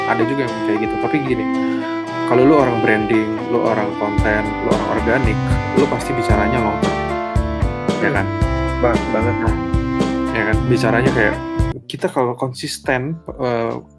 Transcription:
Already playing: twelve-string acoustic guitar A2 E3 A3 C4 E4, cello G4
0.21 twelve-string acoustic guitar A3 C4 E4, cello E4
0.47 twelve-string acoustic guitar A2 E3 A3 C4 E4
0.74 twelve-string acoustic guitar A3 C4 E4, cello G4
1.00 twelve-string acoustic guitar E3 A3 C4 E4
1.26 twelve-string acoustic guitar A3 C4 E4, cello C4
1.53 twelve-string acoustic guitar A2 E3 A3 C4 E4
1.80 twelve-string acoustic guitar A3 C4 E4, cello E4
2.07 twelve-string acoustic guitar E2 B2 E3 G3 B3 E4, cello E4
2.33 twelve-string acoustic guitar E3 G3 B3 E4, cello F4
2.59 twelve-string acoustic guitar E2 B2 E3 G3 B3 E4, cello G4
2.86 twelve-string acoustic guitar E3 G3 B3 E4
3.12 twelve-string acoustic guitar E3 G3 B3 E4, cello E4
3.38 twelve-string acoustic guitar E3 G3 B3 E4, cello B3
3.65 twelve-string acoustic guitar E2 B2 E3 G3 B3 E4
3.92 twelve-string acoustic guitar E3 G3 B3 E4, cello D4
4.18 upright bass G1, twelve-string acoustic guitar G2 D3 G3 C4 D4 G4, trumpet B3, kick, shaker
4.44 twelve-string acoustic guitar G3 C4 D4 G4, shaker
4.71 twelve-string acoustic guitar G2 D3 G3 C4 D4 G4, cello E4, snare, shaker
4.98 upright bass D2, twelve-string acoustic guitar G3 C4 D4 G4, cello D4, shaker
5.23 upright bass C2, twelve-string acoustic guitar G3 C4 D4 G4, cello C4, kick, shaker
5.50 upright bass G1, twelve-string acoustic guitar G3 C4 D4 G4, cello D4, kick, shaker
5.76 twelve-string acoustic guitar G2 D3 G3 C4 D4 G4, snare, shaker
6.03 twelve-string acoustic guitar G3 C4 D4 G4, cello F4, shaker
6.29 upright bass D2, twelve-string acoustic guitar D3 A3 D4 F4, trumpet A3, kick, shaker
6.56 twelve-string acoustic guitar A3 D4 F4, shaker
6.82 twelve-string acoustic guitar D3 A3 D4 F4, cello G4, snare, shaker
7.08 twelve-string acoustic guitar A3 D4 F4, cello F4, shaker
7.35 upright bass D2, twelve-string acoustic guitar D3 A3 D4 F4, cello E4, kick, shaker
7.62 upright bass D3, twelve-string acoustic guitar A3 D4 F4, cello B3, kick, shaker
7.88 twelve-string acoustic guitar D3 A3 D4 F4, snare, shaker
8.15 upright bass G2, twelve-string acoustic guitar A3 D4 F4, cello E4, shaker
8.41 upright bass C2, twelve-string acoustic guitar C3 E3 G3 C4 E4, trumpet C4, kick, shaker
8.67 twelve-string acoustic guitar G3 C4 E4, shaker
8.93 twelve-string acoustic guitar C3 E3 G3 C4 E4, cello D4, snare, shaker
9.20 upright bass G2, twelve-string acoustic guitar G3 C4 E4, shaker
9.46 upright bass E2, twelve-string acoustic guitar E3 G3 C4 E4, cello C4, kick, shaker
9.73 upright bass C2, twelve-string acoustic guitar G3 C4 E4, cello C4, kick, shaker
10.00 twelve-string acoustic guitar C3 E3 G3 C4 E4, snare, shaker
10.26 twelve-string acoustic guitar G3 C4 E4, cello E4, shaker
10.53 upright bass C2, twelve-string acoustic guitar C3 E3 G3 C4 E4, cello C4, kick, shaker
10.79 twelve-string acoustic guitar G3 C4 E4, shaker
11.06 twelve-string acoustic guitar C3 E3 G3 C4 E4, cello D4, snare, shaker
11.32 twelve-string acoustic guitar C4 E4, cello E4, shaker
11.59 upright bass C2, twelve-string acoustic guitar E3 G3 C4 E4, kick, shaker

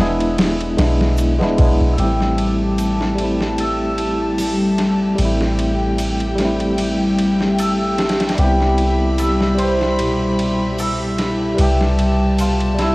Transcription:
Already playing: synth drone E3 E4, tine electric piano G#3, hammered dulcimer B4
0.00 808-style bass E1, tine electric piano B3 D4 E4, hammered dulcimer G#4
0.20 ride
0.38 snare, ride
0.61 ride
0.77 808-style bass B1, tine electric piano G#3 B3 D4, snare, ride
0.81 tine electric piano E4
1.01 snare
1.17 ride, shaker
1.39 808-style bass D1, tine electric piano G#3 B3 D4, snare
1.43 tine electric piano E4
1.57 808-style bass B1, tine electric piano G#3 B3 D4, kick, ride
1.61 tine electric piano E4
1.81 808-style bass B1
1.93 tine electric piano G3, hammered dulcimer A4
1.98 808-style bass A1, harp G3, synth drone G3 G4, tine electric piano A3 C4, string section G4 E5 A5, hammered dulcimer G4, ride
2.04 tine electric piano E4
2.21 snare
2.38 ride
2.78 harp A3, ride, shaker
3.01 snare
3.15 tine electric piano G3 A3, harp C4, ride
3.21 tine electric piano C4 E4
3.41 snare
3.58 hammered dulcimer A4, ride
3.98 harp E4, ride
4.38 harp G3, open hi-hat, shaker
4.78 snare, ride
5.15 808-style bass A1, tine electric piano G3 A3, harp A3, string section G5, ride
5.22 tine electric piano C4 E4
5.41 snare
5.58 harp C4, ride
5.98 ride, shaker
6.20 ride
6.35 tine electric piano G3 A3, harp E4, snare, ride
6.42 tine electric piano C4 E4
6.60 ride
6.78 harp G3, ride
7.18 ride
7.41 snare
7.58 harp A3, hammered dulcimer A4, ride, shaker
7.98 harp C4, snare, ride
8.09 snare, ride
8.20 snare, ride
8.29 snare, ride
8.35 808-style bass C2, tine electric piano G3 B3, hammered dulcimer G4, string section B5, ride
8.41 tine electric piano C4 E4
8.61 snare
8.78 harp E4, ride
9.18 harp G3, hammered dulcimer A4, ride, shaker
9.41 snare
9.54 tine electric piano G3 C5, ride
9.59 hammered dulcimer C5
9.64 tine electric piano E4
9.81 snare
9.99 harp B2, ride
10.39 harp C4, ride
10.78 hammered dulcimer A4, open hi-hat, shaker
11.18 harp E4, snare, ride
11.54 tine electric piano G3 B4
11.58 808-style bass C2, harp G3, hammered dulcimer G4, string section A5, ride
11.63 tine electric piano E5
11.81 snare
11.99 ride
12.38 harp B3, hammered dulcimer F4, ride, shaker
12.61 ride
12.75 tine electric piano G3, harp C4
12.79 hammered dulcimer E4, snare, ride
12.84 tine electric piano E4

